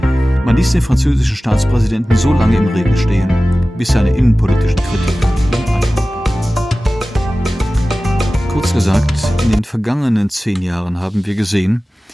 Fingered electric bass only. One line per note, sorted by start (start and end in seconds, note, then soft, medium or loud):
0.03 0.37 C2 loud
0.48 0.81 A#1 medium
0.92 1.26 C2 medium
1.51 1.85 G1 medium
2.10 2.56 F1 loud
2.85 3.19 A1 medium
3.29 3.64 F1 medium
3.89 4.11 C2 medium
4.18 4.41 A1 loud
4.48 4.71 G1 medium
4.78 5.12 F1 loud
5.23 5.56 G1 medium
5.67 6.01 A1 medium
6.26 6.61 A1 medium
7.15 7.50 F1 loud
7.60 7.94 A1 medium
8.04 8.27 G1 medium
8.34 8.57 F1 medium
8.64 8.87 F2 medium
8.93 9.16 D2 medium
9.23 9.46 F1 medium
9.53 9.59 F1 loud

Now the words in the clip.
Man ließ den französischen Staatspräsidenten so lange im Regen stehen, bis seine innenpolitischen Kritiker ihn einholten. Kurz gesagt, in den vergangenen zehn Jahren haben wir gesehen,